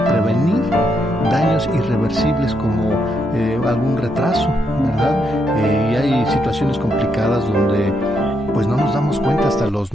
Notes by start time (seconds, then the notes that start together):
Already playing: F2 C3 F3 A3 F4 A4 D5 F5 A5
0.06 G2 E5
0.30 F3
0.52 A#3 D4
0.72 A1 A4 D5 F5
0.97 F3
1.19 A3 D4
1.25 G5
1.42 A1 A4 C#5 E5
1.68 G3
1.93 A3 C#4
2.16 D2 A4 E5
2.43 A2
2.68 F3
2.90 A3 F4 A4 D5
3.16 D4
3.40 A3
3.62 D4 F4 D5
3.87 A3
4.10 F3
4.16 G4 E5
4.32 D2 A4 F5
4.67 D3 D4
4.98 A3 D4 A#4 G5
5.32 D3 D4
5.47 C5 A5
5.63 A3 D4 A4 E5
5.97 D3 D4
6.11 A4 F5
6.26 D2 A#4 G5
6.61 G3 D4
6.91 A#3 D4 G4 E5
7.22 G3 D4 F4 D5
7.54 A#3 D4 G4 C5
7.86 G3 D4
8.01 F4 D5
8.16 C#2 G4 E5
8.48 G3 E4
8.78 A3 E4 A4 F5
9.10 G3 E4
9.24 A#4 G5
9.38 A3 E4 G4 D5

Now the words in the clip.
prevenir daños irreversibles como eh, algún retraso, ¿verdad? Eh, y hay situaciones complicadas donde pues no nos damos cuenta hasta los